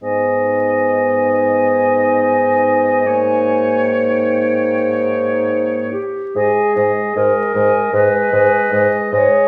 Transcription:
X:1
M:4/4
L:1/8
Q:1/4=76
K:G#m
V:1 name="Flute"
g8- | g2 =g4- g z | g g g g g g g g |]
V:2 name="Oboe"
d8 | c6- c z | d d d d d d d d |]
V:3 name="Clarinet"
D8- | D6- D =G | G2 A2 B3 c |]
V:4 name="French horn" clef=bass
B,8 | A,6- A, z | G, G, G, G, G, G, G, G, |]
V:5 name="Bassoon" clef=bass
G,,8- | G,,6- G,, z | G,, G,, G,, G,, G,, G,, G,, G,, |]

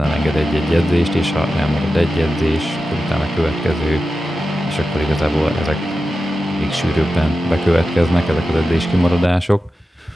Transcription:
X:1
M:4/4
L:1/8
Q:1/4=104
K:Gm
V:1 name="Distorted electric guitar" clef=bass
[G,,D,G,B,D] [G,,D,G,B,D] [G,,D,G,B,D] [G,,D,G,B,D] [G,,D,G,B,D] [G,,D,G,B,D] [G,,D,G,B,D] [B,,D,F,B,D] | [B,,D,F,B,D] [B,,D,F,B,D] [B,,D,F,B,D] [B,,D,F,B,D] [B,,D,F,B,D] [B,,D,F,B,D] [B,,D,F,B,D] [G,,D,G,B,D] | [G,,D,G,B,D] [G,,D,G,B,D] [G,,D,G,B,D] [G,,D,G,B,D] [G,,D,G,B,D] [G,,D,G,B,D] [G,,D,G,B,D] [F,,C,F,A,C] | [F,,C,F,A,C] [F,,C,F,A,C] [F,,C,F,A,C] [F,,C,F,A,C] [F,,C,F,A,C] [F,,C,F,A,C] [F,,C,F,A,C] [F,,C,F,A,C] |]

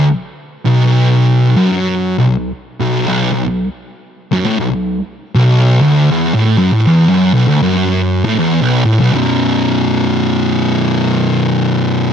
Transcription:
X:1
M:4/4
L:1/16
Q:"Swing" 1/4=79
K:Bm
V:1 name="Distorted electric guitar" clef=bass
z3 B,,,4- B,,, F,,3 B,,,2 z B,,,2 | B,,, B,,,2 z3 F,, A,, B,,,2 z2 B,,,2 D,,2 | E,, A,, F,, A,, E,, F,, B,,, D,, F,,3 A,, E,, B,,, A,, B,,, | [B,,,F,,B,,]16 |]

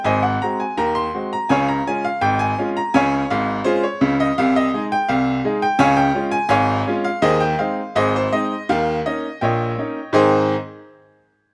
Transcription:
X:1
M:2/4
L:1/16
Q:1/4=83
K:Ab
V:1 name="Upright piano"
[cea] _g b a b c'2 b | [dfa] b a f g a2 b | [dfa]2 f2 [FAc] d2 e | f e2 g f3 g |
[dfa] g2 a [dfa]3 f | [Ace] g f2 [Ace] c e2 | f2 e2 [deg]4 | [A,,E,CEAcc']2 z6 |]
V:2 name="Upright piano" clef=bass
[A,,,A,,]2 [A,C_G]2 [E,,E,]2 [A,CG]2 | [D,,D,]2 [A,DF]2 [A,,,A,,]2 [A,DF]2 | [D,,D,]2 [A,,,A,,]2 [A,D]2 [D,,D,]2 | [C,,C,]2 [A,EA]2 [C,,C,]2 [A,EA]2 |
[D,,D,]2 [A,DF]2 [A,,,A,,]2 [A,DF]2 | [E,,E,]2 [A,CE]2 [A,,,A,,]2 [A,CE]2 | [E,,E,]2 [B,DE]2 [B,,,B,,]2 [B,DE]2 | z8 |]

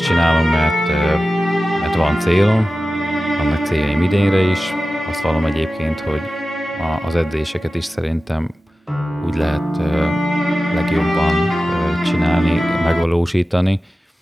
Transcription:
X:1
M:4/4
L:1/8
Q:1/4=56
K:Dm
V:1 name="Cello"
B A G2 F D3 | D2 ^C4 z2 | z2 D2 G F D E |]
V:2 name="Harp"
(3[B,,,F,B,] F, A, (3D A, F,, (3F, F,, A, (3D A, F,, | [A,,,A,E]8 | D,, [F,A,D] [F,A,D] [F,A,D] F,, [F,A,C] [F,A,C] [F,A,C] |]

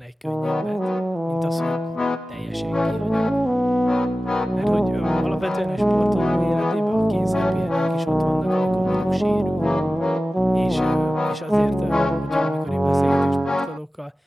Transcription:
X:1
M:3/4
L:1/16
Q:"Swing" 1/4=156
K:B
V:1 name="Accordion" clef=bass
z4 [D,F,B,]2 z2 [D,F,B,]2 z2 | z4 [B,,E,G,B,]2 z2 [B,,E,G,B,]2 z2 | z4 [E,=A,C]2 z2 [E,A,C]2 z2 | z4 [D,F,B,]2 z2 [D,F,B,]2 z2 |
z4 [D,F,B,]2 z2 [D,F,B,]2 z2 | z4 [E,G,B,]2 z2 [E,G,B,]2 z2 | z4 [E,=A,C]2 z2 [E,A,C]2 z2 | z4 [D,F,B,]2 z2 [D,F,B,]2 z2 |
z4 [C,F,A,]2 z2 [C,F,A,]2 z2 | z4 [D,F,B,]2 z2 [D,F,B,]2 z2 | z4 [E,G,C]2 z2 [E,G,C]2 z2 | z4 [F,A,C]2 z2 [F,A,C]2 z2 |]
V:2 name="Euphonium" clef=bass
z2 D,4 G,2 F,4 | E,8- E,2 z2 | z2 E,4 =A, G, A,2 C2 | B,8 z2 F,2 |
G,2 F,2 E,2 D,2 F,4 | G,4 E,6 G,2 | =A,2 F,6 E,4 | D,4 F,6 F,2 |
G,2 F,2 E,2 D,2 E,4 | F,4 D,6 z2 | G,3/2 G,/2 F,2 E,2 E,2 D,4 | C,8- C,2 z2 |]
V:3 name="Tuba" clef=bass
z12 | z12 | =A,,,12 | B,,,12 |
B,,,12 | B,,,12 | =A,,,12 | B,,,6 A,,,2 G,,,2 F,,,2 |
F,,,12 | B,,,12 | C,,12 | F,,12 |]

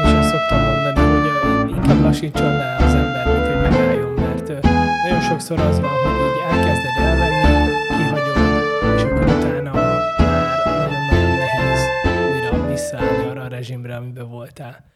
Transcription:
X:1
M:4/4
L:1/16
Q:1/4=130
K:Am
V:1 name="Bandoneon"
e8 d6 z2 | z4 f4 f8 | z8 ^g6 z2 | z2 c6 a8- |
a6 d8 z2 | z4 e4 e6 a2- | a12 z4 | a2 z12 z2 |]
V:2 name="Violin"
z16 | z16 | z8 ^g6 z2 | z2 c6 a8- |
a6 d8 z2 | z4 e4 e6 a2- | a12 z4 | A2 z12 z2 |]
V:3 name="Flute"
z16 | z12 A B3 | c2 ^G2 A3 z8 z | z12 A3 c |
d2 A3 z4 z A2 B2 c2 | B3 z12 z | z2 c e c4 A4 B d3 | c2 z12 z2 |]
V:4 name="String section"
[DFA]2 z2 [DFA]2 z2 [DFA]2 z2 [DFA]2 z2 | [B,DA]2 z2 [B,DA]2 z2 [B,DA]2 z2 [B,DA]2 z2 | [CEA]2 z2 [CEA]2 z2 [B,E^G]2 z2 [B,EG]2 z2 | [CFA]2 z2 [CFA]2 z2 [CFA]2 z2 [CFA]2 z2 |
[DFA]2 z2 [DFA]2 z2 [DFA]2 z2 [DFA]2 z2 | [DEA]2 z2 [DEA]2 z2 [DE^G]2 z2 [DEG]2 z2 | [EFA]2 z2 [EFA]2 z2 [EFA]2 z2 [DE^G]2 z2 | [CAB]2 z12 z2 |]
V:5 name="Grand piano" clef=bass
[D,,D,F,A,DA]2 z2 [A,,,A,,F,A,DA]2 z2 [D,,D,F,A,DA]2 z2 [A,,,A,,F,A,DA]2 z/2 B,,,/2 C,,/2 ^C,,/2 | [D,,D,F,B,DA]2 z2 [D,,D,F,B,DA]2 z2 [D,,D,F,B,DA]2 z2 [D,,D,F,B,DA]2 z/2 ^C,,/2 D,,/2 ^D,,/2 | [E,,E,A,CA]2 z2 [E,,E,A,CA]2 z2 [E,,E,^G,B,^G]2 z2 [B,,,B,,E,G,B,G]2 z2 | [F,,F,A,CA]2 z2 [C,,C,F,A,CA]2 z2 [F,,F,A,CA]2 z2 [C,,C,F,A,CA]2 z2 |
[D,,D,F,A,DA]2 z2 [A,,,A,,F,A,DA]2 z2 [D,,D,F,A,DA]2 z2 [A,,,A,,F,A,DA]2 z/2 ^C,,/2 D,,/2 ^D,,/2 | [E,,E,B,DA]2 z2 [B,,,B,,E,B,DA]2 z2 [E,,E,B,D^G]2 z2 [B,,,B,,E,B,DG]2 z2 | [F,,F,CEA]2 z2 [C,,C,F,CEA]2 z2 [F,,F,CEA]2 z2 [E,,E,B,D^G]2 z2 | [A,,,CAB]2 z12 z2 |]
V:6 name="Upright bass" clef=bass
D,,3/2 z2 z/2 A,,,3/2 z2 z/2 D,,3/2 z2 z/2 A,,,3/2 z B,,,/2 C,,/2 ^C,,/2 | D,,3/2 z2 z/2 D,,3/2 z2 z/2 D,,3/2 z2 z/2 D,,3/2 z ^C,,/2 D,,/2 ^D,,/2 | E,,3/2 z2 z/2 E,,3/2 z2 z/2 E,,3/2 z2 z/2 B,,,3/2 z2 z/2 | F,,3/2 z2 z/2 C,,3/2 z2 z/2 F,,3/2 z2 z/2 C,,3/2 z2 z/2 |
D,,3/2 z2 z/2 A,,,3/2 z2 z/2 D,,3/2 z2 z/2 A,,,3/2 z ^C,,/2 D,,/2 ^D,,/2 | E,,3/2 z2 z/2 B,,,3/2 z2 z/2 E,,3/2 z2 z/2 B,,,3/2 z2 z/2 | F,,3/2 z2 z/2 C,,3/2 z2 z/2 F,,3/2 z2 z/2 E,,3/2 z2 z/2 | A,,,2 z12 z2 |]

